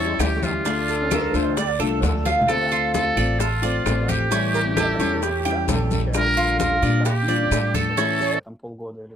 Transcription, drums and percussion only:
0.19 high bongo medium
0.19 low bongo medium
0.19 high conga soft
0.19 short guiro medium
0.19 claves medium
0.19 maracas medium
0.43 high conga medium
0.43 short guiro medium
0.43 maracas soft
0.65 high bongo medium
0.65 high conga soft
0.65 long guiro medium
0.65 maracas medium
0.88 high bongo soft
0.88 high conga soft
0.88 maracas soft
1.11 high bongo medium
1.11 high conga medium
1.11 short guiro medium
1.11 claves medium
1.11 maracas medium
1.34 high bongo soft
1.34 high conga soft
1.34 short guiro medium
1.34 maracas soft
1.57 high bongo medium
1.57 high conga soft
1.57 long guiro medium
1.57 maracas medium
1.80 high conga soft
1.80 claves medium
1.80 maracas soft
2.02 high bongo medium
2.02 low bongo medium
2.02 high conga medium
2.02 short guiro medium
2.02 maracas medium
2.25 high bongo soft
2.25 high conga medium
2.25 short guiro medium
2.25 maracas soft
2.42 low conga medium
2.48 high bongo medium
2.48 high conga soft
2.48 long guiro medium
2.48 claves medium
2.48 maracas medium
2.72 high conga soft
2.72 maracas soft
2.94 high bongo medium
2.94 high conga medium
2.94 short guiro medium
2.94 maracas medium
3.17 high conga soft
3.17 short guiro medium
3.17 claves medium
3.17 maracas soft
3.40 high bongo medium
3.40 high conga soft
3.40 long guiro medium
3.40 maracas medium
3.63 high conga soft
3.63 maracas soft
3.86 high bongo medium
3.86 low bongo medium
3.86 high conga soft
3.86 short guiro medium
3.86 claves medium
3.86 maracas medium
4.08 high conga medium
4.08 short guiro medium
4.08 maracas soft
4.31 high bongo medium
4.31 high conga soft
4.31 long guiro medium
4.31 maracas medium
4.54 high bongo soft
4.54 high conga soft
4.54 maracas soft
4.77 high bongo medium
4.77 high conga medium
4.77 short guiro medium
4.77 claves medium
4.77 maracas medium
5.00 high bongo soft
5.00 high conga soft
5.00 short guiro medium
5.00 maracas soft
5.22 high bongo medium
5.22 high conga soft
5.22 long guiro medium
5.22 maracas medium
5.45 high conga soft
5.45 claves medium
5.45 maracas soft
5.68 high bongo medium
5.68 low bongo medium
5.68 high conga medium
5.68 short guiro medium
5.68 maracas medium
5.91 high bongo soft
5.91 high conga medium
5.91 short guiro medium
5.91 maracas soft
6.14 high bongo medium
6.14 high conga soft
6.14 long guiro medium
6.14 claves medium
6.14 maracas medium
6.37 high conga soft
6.37 maracas soft
6.60 high bongo medium
6.60 high conga loud
6.60 short guiro medium
6.60 maracas medium
6.83 high conga soft
6.83 short guiro medium
6.83 claves medium
6.83 maracas soft
7.05 high bongo medium
7.05 high conga soft
7.05 long guiro medium
7.05 maracas medium
7.28 high conga soft
7.28 maracas soft
7.51 high bongo medium
7.51 low bongo medium
7.51 high conga soft
7.51 short guiro medium
7.51 claves medium
7.51 maracas medium
7.74 high conga medium
7.74 short guiro medium
7.74 maracas soft
7.97 high bongo medium
7.97 high conga soft
7.97 long guiro medium
7.97 maracas medium
8.20 high bongo soft
8.20 high conga soft
8.20 maracas soft

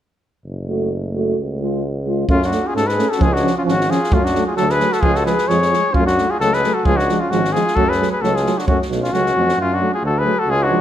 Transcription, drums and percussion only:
2.29 kick medium
2.42 snare soft
2.51 snare soft
2.77 snare soft
2.89 snare soft
2.99 snare soft
3.12 snare soft
3.21 kick medium
3.36 snare soft
3.47 snare soft
3.68 snare soft
3.81 snare soft
3.91 snare soft
4.04 snare soft
4.12 kick loud
4.26 snare soft
4.35 snare soft
4.57 snare soft
4.69 snare soft
4.80 snare soft
4.92 snare soft
5.03 kick medium
5.15 snare soft
5.26 snare soft
5.38 snare soft
5.50 snare soft
5.62 snare soft
5.73 snare soft
5.94 kick medium
6.07 snare soft
6.18 snare soft
6.41 snare soft
6.53 snare soft
6.64 snare soft
6.85 kick medium
6.99 snare soft
7.09 snare soft
7.32 snare soft
7.44 snare soft
7.55 snare soft
7.67 snare soft
7.77 kick medium
7.92 snare soft
8.02 snare soft
8.24 snare soft
8.36 snare soft
8.46 snare soft
8.59 snare soft
8.68 kick medium
8.82 snare soft
8.92 snare soft
9.04 snare soft
9.14 snare soft
9.26 snare soft
9.49 snare soft

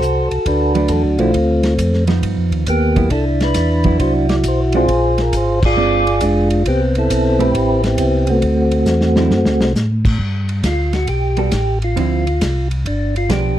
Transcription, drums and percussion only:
0.02 hi-hat pedal medium
0.31 ride soft
0.46 kick soft
0.46 ride medium
0.75 ride soft
0.88 kick soft
0.88 hi-hat pedal soft
0.88 ride medium
1.19 ride soft
1.34 kick soft
1.34 ride medium
1.63 snare medium
1.63 ride soft
1.78 kick soft
1.78 hi-hat pedal medium
1.78 ride medium
1.93 snare soft
2.07 snare soft
2.07 ride soft
2.23 kick soft
2.23 ride medium
2.52 ride soft
2.67 kick soft
2.67 hi-hat pedal soft
2.67 ride medium
2.96 kick soft
2.96 ride soft
3.10 kick soft
3.10 ride medium
3.41 snare medium
3.41 ride soft
3.54 kick soft
3.54 snare soft
3.54 hi-hat pedal medium
3.54 ride medium
3.84 kick medium
3.84 ride soft
4.00 kick soft
4.00 ride medium
4.29 snare medium
4.29 ride soft
4.44 kick soft
4.44 hi-hat pedal soft
4.44 ride medium
4.72 ride soft
4.88 kick soft
4.88 ride medium
5.18 snare soft
5.18 ride soft
5.33 kick soft
5.33 hi-hat pedal medium
5.33 ride medium
5.63 kick medium
5.63 crash medium
6.07 ride soft
6.21 kick soft
6.21 hi-hat pedal medium
6.21 ride medium
6.50 ride soft
6.66 kick soft
6.66 ride medium
6.95 ride soft
7.10 kick soft
7.10 hi-hat pedal medium
7.10 ride medium
7.40 ride soft
7.54 kick soft
7.54 ride medium
7.84 snare soft
7.84 ride soft
7.98 kick soft
7.98 hi-hat pedal soft
7.98 ride medium
8.27 ride soft
8.42 kick soft
8.42 ride medium
8.71 ride soft
8.86 snare medium
8.86 hi-hat pedal medium
9.01 snare medium
9.16 snare medium
9.31 snare medium
9.45 snare medium
9.61 snare medium
9.76 snare medium
9.76 hi-hat pedal medium
10.05 kick medium
10.05 crash medium
10.19 kick soft
10.49 ride soft
10.64 kick soft
10.64 snare medium
10.64 hi-hat pedal medium
10.64 ride medium
10.93 snare soft
10.93 ride soft
11.07 kick soft
11.07 ride medium
11.37 ride soft
11.52 kick soft
11.52 snare medium
11.52 hi-hat pedal medium
11.52 ride medium
11.82 ride soft
11.97 kick soft
11.97 ride medium
12.27 ride soft
12.41 kick soft
12.41 snare medium
12.41 hi-hat pedal medium
12.41 ride medium
12.71 ride soft
12.86 kick soft
12.86 ride medium
13.16 ride soft
13.30 kick soft
13.30 snare medium
13.30 hi-hat pedal soft
13.30 ride medium

